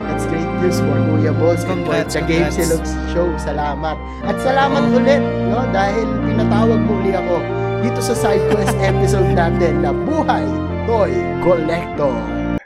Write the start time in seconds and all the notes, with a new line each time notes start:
Already playing: A2 C4 F4
0.00 A1 A2 G3 D4 G4 C5 F5 G5
0.04 G5
0.26 C4 F4 C5
0.37 C4
0.48 C4 F4 C5
0.68 C4 F4 C5
0.91 C4 F4 C5
1.14 C4 F4 C5
1.34 F3 C4 D4 F4 C5 F5
1.38 C5
1.61 C4 F4 C5
1.70 C4
1.84 C4 F4 C5
1.89 C3
1.93 C4
1.97 G4
2.02 C2 A#4 F5
2.06 C2 F3 D#4 F4 A#4 F5 G5
2.31 C4 G4 A#4
2.56 C4 G4 A#4
2.79 D#3 C4 D#4 G4 A#4 D#5 G5
3.04 C4 G4 A#4
3.16 A5
3.29 C4 G4 A#4
3.50 C4 G4 A#4 A#5
3.76 C4 G4 A#4
3.87 C6
3.99 C4 G4 A#4
4.22 A#1 A#2 A#3 A#4 D5
4.39 F3 F5
4.57 C4 A#4 A#5
4.74 F4 C6
4.89 D4 A#4 C5 D5 F5 A#5
5.08 C5 F5
5.22 A#4 D5 D#5 F5
5.40 F5 A#5
5.54 C4 C5 D5 F5 A#5
5.59 F2
5.72 C5 C6
5.88 A#4 C5 D#5 A#5
6.04 F5
6.18 A#2 D4 A#4 D5
6.23 A#1
6.35 F4 F5 G5
6.50 G3 D#4 D#5 A#5
6.56 A#4
6.71 D6
6.84 D4 F4 C5 D5 F5 A#5
7.02 G4 G5
7.16 A#4 D5 D#5
7.34 G5 D6
7.49 A#2 G4 D5 F5 G5 A#5
7.65 G4 D6
7.81 A#4 D#5 A#5
7.98 G5
8.14 C2 C3 A4 C5 D5 A5
8.31 C4 D#5
8.46 G3 G4 G5
8.63 D#4 C6
8.77 D#4 G4 C5 F5 G5
8.94 G4 D#5
9.08 G4 D5 D#5 G5
9.25 D#5 D6
9.40 G2 F4 C5 D5 F5 G5
9.58 G4 C6
9.74 G4 A#4 C5 D5 G5
9.90 D#4 D#5
10.04 F1 F2 D#4 C5 D#5
10.20 C3 F5
10.35 A3 A4 F5 A5
10.51 D#4 C6
10.68 C4 F4 C5 D5 F5 A5
10.83 A4 F5
10.98 A4 C5 D#5
11.03 D#5
11.15 F5 C6
11.31 C3 A4 C5 D#5 F5 A5
11.48 A4 C6
11.63 A4 C5 A5
11.79 D#4 F5
11.94 A#1 A#2 D4 A#4 C5 D5 F5
12.09 F3 D5
12.27 A#3 F4 F5
12.42 F4 A#5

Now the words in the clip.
That's great news for Kuya Balls and for Hmm. Congrats, the Game congrats. Silog Show. Salamat. At salamat Totoo. ulit, no? Dahil pinatawag mo uli ako dito sa side quest episode natin na Buhay Toy Collector.